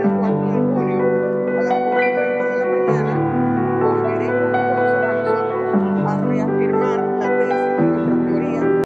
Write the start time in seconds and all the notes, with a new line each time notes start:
0.04 G2
0.29 D3
0.54 B3
0.76 F#4
0.99 B4
1.23 D5
1.47 B4
1.71 F#5
1.92 B4 B5
1.96 F#6 B6
2.02 D7
2.17 D5
2.40 B4
2.64 F#4
2.88 D2
3.12 A2
3.31 B3
3.57 F#4
3.81 A4
4.04 E5
4.28 B4
4.54 F#5
4.77 B4
5.02 E5
5.26 A4
5.50 F#4
5.73 G2
5.98 D3
6.23 B3
6.48 G4
6.73 A4
6.98 F#5
7.24 B4
7.51 G5
7.78 E2
8.04 B2
8.32 D4
8.62 G4